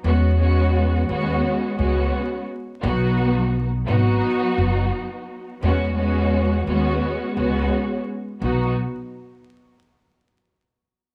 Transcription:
X:1
M:4/4
L:1/8
Q:"Swing 16ths" 1/4=86
K:B
V:1 name="String section"
[G,B,CF] [G,B,CF]2 [G,B,CF]2 [G,B,CF]2 z | [F,B,DF]2 z [F,B,DF]4- [F,B,DF] | [G,B,CF] [G,B,CF]2 [G,B,CF]2 [G,B,CF]2 z | [F,B,DF] z6 z |]
V:2 name="Upright bass" clef=bass
E,,3 D,, z C,, z2 | B,,,3 G,,, z F,,, z2 | E,,3 D,, z C,, z2 | B,,, z6 z |]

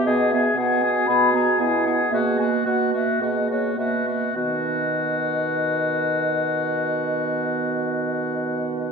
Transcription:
X:1
M:4/4
L:1/8
Q:1/4=104
K:B
V:1 name="Flute"
d e f g b a g f | e g f e d c e2 | d8- | d8 |]
V:2 name="French horn"
G2 F4 E2 | G z F2 G2 F z | D,8- | D,8 |]
V:3 name="Oboe"
G G G G G G G G | F F F F F F F F | F8- | F8 |]
V:4 name="Clarinet"
B, B, B, B, B, B, B, B, | A, A, A, A, A, A, A, A, | B,8- | B,8 |]
V:5 name="Bassoon" clef=bass
B,,2 B,,2 B,,2 B,,2 | B,,2 B,,2 B,,2 B,,2 | B,,8- | B,,8 |]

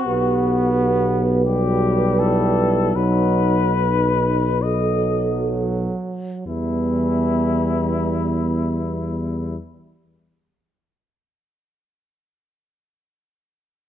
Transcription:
X:1
M:4/4
L:1/16
Q:1/4=32
K:Em
V:1 name="French horn section"
B8 B4 A2 z2 | B,16 |]
V:2 name="Cornet"
F3 z G2 A2 B4 ^d2 z2 | E16 |]
V:3 name="Euphonium"
G2 G2 F2 E2 ^D2 D2 F2 z2 | G,16 |]
V:4 name="Trombone" clef=bass
B,4 G,4 F,3 z F,4 | E,16 |]
V:5 name="Tuba" clef=bass
B,,,8 B,,,6 z2 | E,,16 |]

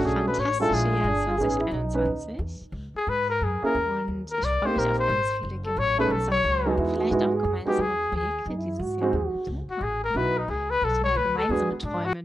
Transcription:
X:1
M:4/4
L:1/16
Q:"Swing" 1/4=178
K:C#m
V:1 name="Trumpet"
G2 B2 c2 A2 G8- | G4 z12 | z2 G2 B2 ^A2 G2 A6 | z2 ^A2 =d2 ^B2 A2 B6 |
z2 A2 c2 B2 A2 c6 | z8 z2 =G2 ^G4 | G4 z12 | z2 F2 G2 ^A2 B2 D2 G2 B2 |
A2 c2 B2 A2 G2 B,2 =D2 F2 |]
V:2 name="Trombone"
z12 =D2 ^E2 | G2 E2 D8 z4 | z16 | z16 |
z12 z2 D2 | E2 F2 E2 G3 z6 z | z4 D E3 F4 G F3 | z16 |
z16 |]
V:3 name="Grand piano"
[A,C=DF]4 z2 [G,DE=F]6 z4 | [B,CDG]2 z4 [B,CDB]2 z8 | z8 z2 [^A,CEG]2 z4 | z6 [^A,^B,D=G]6 z4 |
z6 [A,CDG]2 z6 [G,B,DF]2- | [G,B,DF]4 [G,B,DF]2 z4 [G,B,DF]2 z4 | z8 z2 [G,^B,DF]2 z4 | z8 [B,DEF]2 z6 |
z8 [G,B,=DF]2 z6 |]
V:4 name="Upright bass" clef=bass
B,,,4 A,,,4 ^A,,,4 =G,,,4 | A,,,4 B,,,4 D,,4 E,,2 z2 | C,,2 z2 G,,4 F,,2 z2 E,,4 | D,,4 ^B,,,2 z2 ^A,,,4 G,,,4 |
F,,,4 A,,,4 B,,,4 C,,4 | E,,4 G,,4 F,,2 z2 E,,4 | D,,4 F,,4 G,,4 D,,2 z2 | C,,2 z2 A,,,4 B,,,4 C,,4 |
B,,,4 =D,,4 E,,2 z2 G,,4 |]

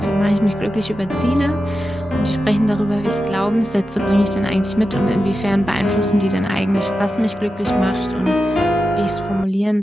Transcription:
X:1
M:6/8
L:1/8
Q:3/8=65
K:Eb
V:1 name="Grand piano"
[E,,,E,,GBe]3 [F,,,F,,Ad]3 | [E,,,E,,]3 [GBe]3 | [C,,,C,,Gce]3 [D,,,D,,F=Bf]3 | [C,,,C,,]3 [Gce]3 |
[K:Cblyd] [=B,,,=B,,^G^d^f]3 [A,,,A,,Ac=f]3 |]
V:2 name="Grand piano"
G,3 D3 | C3 B,3 | G,3 =B,3 | A,3 G,3 |
[K:Cblyd] =B,2 ^D F3 |]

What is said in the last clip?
wie mache ich mich glücklich über Ziele? Und die sprechen darüber, welche Glaubenssätze bringe ich denn eigentlich mit und inwiefern beeinflussen die denn eigentlich, was mich glücklich macht und wie ich es formulieren